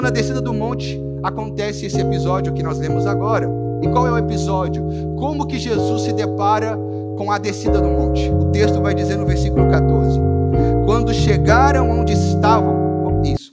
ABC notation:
X:1
M:6/8
L:1/8
Q:3/8=63
K:Db
V:1 name="Tine electric piano"
[DFAce]6 | [CGA=ABf]3 [=DF_ABf]3 | [EGAdf]6 | [EABdg]6 |
[EAcdf]2 z [EAcdf]2 z | [CGABf]2 z [D=DFABf]2 z | [EGAdf]2 z [EGAdfg]2 z |]
V:2 name="Tine electric piano" clef=bass
[D,,D,]6 | [D,,D,]3 [B,,,B,,]3 | [E,,E,]6 | A,,6 |
D,3 z3 | D,3 B,,3 | E,3 z3 |]
V:3 name="Fingered electric bass" clef=bass
z6 | z6 | z6 | z6 |
D,,2 F,,3 C,, | D,,2 F,, B,,,2 =D,, | E,,2 G,,3 =G,,, |]